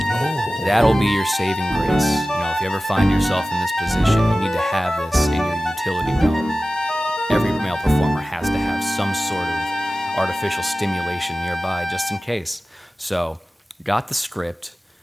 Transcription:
Already playing: A#5
0.10 F#5
0.23 G5
0.38 A5
0.52 A#5
0.65 A#5
0.80 C2 C3 D#3 G3 C4 G4 A5 C6
0.93 G5
1.06 A#5
1.19 A5
1.33 G5 A#5
1.47 F#5
1.60 G5
1.70 B1
1.75 C2 A5
1.83 C#2
1.87 D2 D3 F#3 A3 F#4 F#5 A5
2.02 G5
2.16 A5
2.29 D5
2.43 F#5
2.57 A5
2.70 A#5
2.84 A5
2.96 G1 G2 D3 G3 A#3 G4 G5 A#5
3.11 F#5
3.24 F#5
3.37 G5
3.51 A5
3.65 A#5
3.77 G5
3.86 F#1
3.90 G1 F#5
4.00 G#1 E5
4.05 A1 A2 E3 A3 C#4 G4 A5
4.18 D5
4.30 A4
4.44 B4
4.58 C#5
4.72 D5
4.85 E5
4.98 C#5
5.12 D2 D3 A3 C4 F#4 D5 A5
5.27 F#5
5.39 D5
5.53 A5
5.66 F#5
5.79 A#5
5.94 A5
6.01 C2
6.06 C#2 F#5
6.14 D2
6.20 D#2 D#3 G3 A#3 G4 G5 A#5
6.34 A#5
6.49 A5
6.62 G5
6.76 G5
6.89 D#5
7.04 D#5
7.17 A#4
7.30 A#1 A#2 D#3 G3 A#3 G4 D5
7.45 D#5
7.59 G5
7.74 G5
7.86 D2 D3 A3 C4 F#4 F#5 A5
8.02 A5
8.16 G5
8.41 G1 G2 A#3 D4 G4 G5 A#5

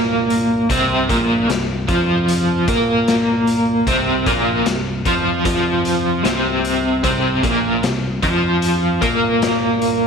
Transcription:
Already playing: C2 G2 A#2 A#3 A#4
0.30 closed hi-hat
0.70 C2 C3 C4, kick, closed hi-hat
1.09 A#1 A#2 A#3, kick, closed hi-hat
1.48 C2 C3, snare, closed hi-hat
1.88 F2 F3 F4, kick, closed hi-hat
2.28 closed hi-hat
2.68 A#2 A#3 A#4, kick, closed hi-hat
3.08 snare, closed hi-hat
3.47 closed hi-hat
3.87 C2 C3 C4, kick, closed hi-hat
4.26 A#1 A#2 A#3, kick, closed hi-hat
4.65 C2 C3, snare, closed hi-hat
5.05 F2 F3 F4, kick, closed hi-hat
5.45 F2 F3 F4, kick, closed hi-hat
5.85 closed hi-hat
6.24 C2 C3 C4, snare, closed hi-hat
6.65 closed hi-hat
7.03 C2 G2 C3 C4, kick, closed hi-hat
7.43 A#1 A#2 A#3, kick, closed hi-hat
7.83 C2 C3, snare, closed hi-hat
8.22 F2 F3 F4, kick, closed hi-hat
8.62 closed hi-hat
9.02 A#2 A#3 A#4, kick, closed hi-hat
9.42 snare, closed hi-hat
9.82 closed hi-hat

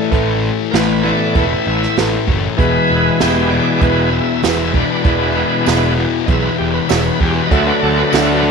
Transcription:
Already playing: A2 E3 A3
0.11 A1 A2 E3 A3 E4 A4 B4, kick, closed hi-hat
0.71 A1 A2 E3 A3 E4 A4 A#4 B4, snare, closed hi-hat
0.76 B4
1.02 A2 E3 A3 B3 C#5 D5
1.35 E1 A2 E3 A3 E4 A4 B4 E5, kick, closed hi-hat
1.67 A1 E5
1.83 snare
1.97 A1 A2 E3 A3 E4 A4 B4, snare, closed hi-hat
2.27 F#1 A2 E3 A3, kick
2.57 E1 E2 B2 E3 G#3 B3 E4 G#4 B4, kick, closed hi-hat
2.90 E1
3.20 E1 E2 B2 E3 E4 G4 G#4 B4, snare, closed hi-hat, tambourine
3.51 E2 B2 E3 D5
3.81 E1 E2 B2 E3 G#3 B3 E4 G#4 B4, kick, closed hi-hat
4.13 E5
4.43 E1 E2 B2 E3 E4 G#4 B4 E5, snare, closed hi-hat, tambourine
4.74 E2 B2 E3 D4 B4, kick
5.05 E1 E2 B2 E3 G#3 B3 E4 G#4 D5, kick, closed hi-hat
5.66 E1 E2 B2 E3 E4 G#4 B4, snare, closed hi-hat, tambourine
5.97 E2 B2 E3
6.26 B1 E2 B2 E3 E4 G#4 B4 D#5, kick, closed hi-hat
6.30 E5
6.42 B4
6.58 E1 G4
6.74 B4
6.89 E1 E2 B2 E3 E4 G#4 C#5 E5, snare, closed hi-hat, tambourine
7.06 B4
7.19 E2 B2 E3 G4, kick
7.36 B4
7.47 D2 D3 F#3 A3 D4 D#5, kick, closed hi-hat
7.51 A3 D4 F#4 A4 E5
7.66 B4
7.83 D2 A4
7.98 B4
8.11 D2 D3 A3 D4 F#4 A4 D#5, snare, closed hi-hat, tambourine
8.16 E5
8.32 B4
8.42 D3 A3 D4

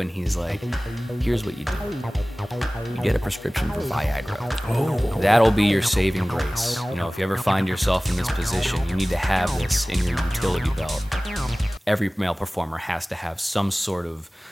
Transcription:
0.26 G#2, kick, ride
0.49 G#2, snare, ride
0.62 B2, snare
0.73 F#3, kick, snare, clap, ride
0.86 A#2
0.97 B2, ride
1.09 B2
1.20 C#3, kick, ride
1.33 G#2
1.43 ride
1.68 F#3, kick, snare, clap, ride
1.80 G#3
1.91 B2, ride
2.04 A#2
2.15 G#2, kick, ride
2.38 G#2, ride
2.51 B2, snare
2.62 F#3, kick, snare, clap, ride
2.75 A#2
2.85 B2, ride
2.98 B2
3.09 C#3, kick, ride
3.22 G#2
3.32 ride
3.56 F#3, kick, snare, clap, ride
3.69 G#3
3.80 B2, open hi-hat
3.93 A#2, ride
4.04 G#2, kick, ride
4.27 G#2, snare, ride
4.40 B2, snare
4.51 F#3, kick, snare, clap, ride
4.64 A#2
4.74 B2, ride
4.87 B2
4.98 C#3, kick, ride
5.11 G#2
5.22 ride
5.46 F#3, kick, snare, clap, ride
5.58 G#3
5.69 B2, ride
5.82 A#2
5.93 G#2, kick, ride
6.16 G#2, ride
6.29 B2, snare
6.39 F#3, kick, snare, clap, ride
6.53 A#2
6.64 B2, ride
6.76 B2
6.87 C#3
7.00 G#2
7.34 B2
7.47 B2
7.58 A#2
7.71 B2
7.82 G#2, kick, closed hi-hat, ride
7.94 closed hi-hat
8.05 G#1 G#2, kick, snare, open hi-hat, ride
8.18 B2, snare, closed hi-hat
8.29 G#1 F#3, kick, snare, clap, closed hi-hat, ride
8.42 A#2, closed hi-hat
8.53 G#1 B2, open hi-hat, ride
8.65 B2, cross-stick, closed hi-hat
8.76 C#3, kick, closed hi-hat, ride
8.89 G#2, closed hi-hat
9.00 G#1, open hi-hat, ride
9.13 closed hi-hat
9.23 F#3, kick, snare, clap, closed hi-hat, ride
9.36 G#3, closed hi-hat
9.47 G#1 B2, open hi-hat, ride
9.60 A#2, closed hi-hat
9.71 G#2, kick, closed hi-hat, ride
9.83 closed hi-hat
9.94 G#1 G#2, kick, open hi-hat, ride
10.07 B2, snare, closed hi-hat
10.18 G#1 F#3, kick, snare, clap, closed hi-hat, ride
10.31 A#2, closed hi-hat
10.42 G#1 B2, open hi-hat, ride
10.54 B2, cross-stick, closed hi-hat
10.65 C#3, kick, closed hi-hat, ride
10.78 G#2, closed hi-hat
10.89 G#1, open hi-hat, ride
11.01 closed hi-hat
11.12 F#3, kick, snare, clap, closed hi-hat, ride
11.25 G#3, closed hi-hat
11.36 G#1 B2, open hi-hat
11.48 A#2, closed hi-hat, ride
11.60 G#2, kick, closed hi-hat, ride
11.72 closed hi-hat

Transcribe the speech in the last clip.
And he's like, Here's what you do. You get a prescription for Viagra. Oh. That'll be your saving grace. You know, if you ever find yourself in this position, you need to have this in your utility belt. Every male performer has to have some sort of